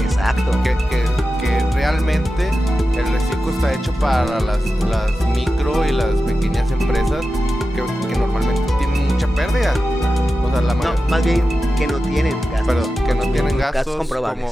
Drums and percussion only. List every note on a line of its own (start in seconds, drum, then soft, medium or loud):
0.11 kick loud
0.11 closed hi-hat medium
0.11 cabasa soft
0.26 closed hi-hat soft
0.26 cabasa soft
0.37 muted conga medium
0.37 low conga medium
0.37 cabasa medium
0.37 claves medium
0.52 closed hi-hat soft
0.52 low conga medium
0.52 cabasa soft
0.64 kick loud
0.64 closed hi-hat medium
0.64 high conga medium
0.64 cabasa soft
0.79 closed hi-hat soft
0.79 cabasa soft
0.79 claves medium
0.92 cabasa medium
1.06 closed hi-hat soft
1.06 muted conga soft
1.06 cabasa soft
1.18 kick loud
1.18 cross-stick medium
1.18 closed hi-hat soft
1.18 cabasa soft
1.33 cabasa soft
1.45 cabasa medium
1.60 closed hi-hat soft
1.60 cabasa soft
1.72 kick loud
1.72 closed hi-hat medium
1.72 cabasa soft
1.87 cabasa soft
1.98 muted conga soft
1.98 high conga medium
1.98 cabasa medium
2.13 closed hi-hat soft
2.13 high conga soft
2.13 low conga medium
2.13 cabasa soft
2.25 kick loud
2.25 closed hi-hat medium
2.25 cabasa soft
2.40 closed hi-hat soft
2.40 cabasa soft
2.52 muted conga medium
2.52 low conga medium
2.52 cabasa medium
2.52 claves medium
2.67 closed hi-hat soft
2.67 cabasa soft
2.79 kick loud
2.79 closed hi-hat soft
2.79 high conga medium
2.79 cabasa soft
2.94 closed hi-hat soft
2.94 cabasa soft
2.94 claves medium
3.05 high conga medium
3.05 cabasa medium
3.19 closed hi-hat soft
3.19 high conga soft
3.19 cabasa soft
3.32 kick loud
3.32 cross-stick medium
3.32 closed hi-hat medium
3.32 cabasa soft
3.47 low conga medium
3.47 cabasa soft
3.59 cabasa medium
3.74 closed hi-hat soft
3.74 high conga medium
3.74 cabasa soft
3.86 kick loud
3.86 closed hi-hat medium
3.86 cabasa soft
4.01 closed hi-hat soft
4.01 cabasa soft
4.13 cabasa medium
4.28 closed hi-hat soft
4.28 cabasa soft
4.39 kick loud
4.39 closed hi-hat medium
4.39 cabasa soft
4.54 closed hi-hat soft
4.54 cabasa soft
4.65 muted conga medium
4.65 low conga medium
4.65 cabasa medium
4.65 claves medium
4.81 closed hi-hat soft
4.81 low conga medium
4.81 cabasa soft
4.92 kick loud
4.92 closed hi-hat soft
4.92 high conga medium
4.92 cabasa soft
5.08 closed hi-hat soft
5.08 cabasa soft
5.08 claves medium
5.20 cabasa medium
5.35 closed hi-hat soft
5.35 muted conga soft
5.35 cabasa soft
5.47 kick loud
5.47 cross-stick medium
5.47 closed hi-hat medium
5.47 cabasa soft
5.62 cabasa soft
5.74 cabasa medium
5.88 closed hi-hat soft
5.88 cabasa soft
6.00 kick loud
6.00 closed hi-hat medium
6.00 cabasa soft
6.15 cabasa soft
6.27 muted conga soft
6.27 high conga medium
6.27 cabasa medium
6.41 closed hi-hat soft
6.41 high conga soft
6.41 low conga medium
6.41 cabasa soft
6.54 kick loud
6.54 closed hi-hat medium
6.54 cabasa soft
6.69 closed hi-hat soft
6.69 cabasa soft
6.80 muted conga medium
6.80 low conga medium
6.80 cabasa medium
6.80 claves medium
6.95 closed hi-hat soft
6.95 cabasa soft
7.07 kick loud
7.07 closed hi-hat medium
7.07 high conga medium
7.07 cabasa soft
7.22 closed hi-hat soft
7.22 cabasa soft
7.22 claves medium
7.34 high conga medium
7.34 cabasa medium
7.49 closed hi-hat soft
7.49 high conga soft
7.49 cabasa soft
7.61 kick loud
7.61 cross-stick medium
7.61 closed hi-hat medium
7.61 cabasa soft
7.75 low conga medium
7.75 cabasa soft
7.88 cabasa medium
8.02 closed hi-hat soft
8.02 high conga medium
8.02 cabasa soft
8.14 kick loud
8.14 closed hi-hat medium
8.14 cabasa soft
8.29 cabasa soft
8.42 cabasa medium
8.56 closed hi-hat soft
8.56 cabasa soft
8.68 kick loud
8.68 closed hi-hat medium
8.68 cabasa soft
8.83 closed hi-hat soft
8.83 cabasa soft
8.94 muted conga medium
8.94 low conga medium
8.94 cabasa medium
8.94 claves medium
9.09 closed hi-hat soft
9.09 low conga medium
9.09 cabasa soft
9.21 kick loud
9.21 closed hi-hat medium
9.21 high conga medium
9.21 cabasa soft
9.36 closed hi-hat soft
9.36 cabasa soft
9.36 claves medium
9.49 cabasa medium
9.63 closed hi-hat soft
9.63 muted conga soft
9.63 cabasa soft
9.75 kick loud
9.75 cross-stick medium
9.75 closed hi-hat medium
9.75 cabasa soft
9.90 cabasa soft
10.02 cabasa medium
10.16 closed hi-hat soft
10.16 cabasa soft
10.29 kick loud
10.29 closed hi-hat medium
10.29 cabasa soft
10.44 cabasa soft
10.55 muted conga soft
10.55 high conga medium
10.55 cabasa medium
10.70 closed hi-hat soft
10.70 high conga soft
10.70 low conga medium
10.70 cabasa soft
10.82 kick loud
10.82 closed hi-hat medium
10.82 cabasa soft
10.97 closed hi-hat soft
10.97 cabasa soft
11.09 muted conga medium
11.09 low conga medium
11.09 cabasa medium
11.09 claves medium
11.23 closed hi-hat soft
11.23 low conga medium
11.23 cabasa soft
11.36 kick loud
11.36 closed hi-hat medium
11.36 high conga medium
11.36 cabasa soft
11.50 closed hi-hat soft
11.50 cabasa soft
11.50 claves medium
11.63 high conga medium
11.63 cabasa medium
11.77 closed hi-hat soft
11.77 muted conga soft
11.77 high conga soft
11.77 cabasa soft
11.89 kick loud
11.89 cross-stick medium
11.89 closed hi-hat medium
11.89 cabasa soft
12.04 closed hi-hat soft
12.04 low conga medium
12.04 cabasa soft
12.16 cabasa medium
12.31 closed hi-hat soft
12.31 high conga medium
12.31 cabasa soft
12.43 kick loud
12.43 closed hi-hat medium
12.43 cabasa soft
12.57 closed hi-hat soft
12.57 cabasa soft
12.70 muted conga soft
12.70 cabasa medium
12.84 closed hi-hat medium
12.84 cabasa soft
12.96 kick loud
12.96 closed hi-hat medium
12.96 cabasa soft
13.11 closed hi-hat soft
13.11 cabasa soft
13.23 muted conga medium
13.23 low conga medium
13.23 cabasa medium
13.23 claves medium
13.38 closed hi-hat soft
13.38 low conga medium
13.38 cabasa soft
13.50 kick loud
13.50 closed hi-hat medium
13.50 high conga medium
13.50 cabasa soft